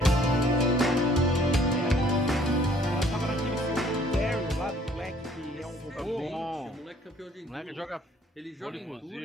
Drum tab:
HH |x-x-x-x-|x-x-x-x-|x-x-x-x-|
SD |--o---o-|--o---o-|--o---o-|
BD |o---oo--|o--ooo--|o--ooo--|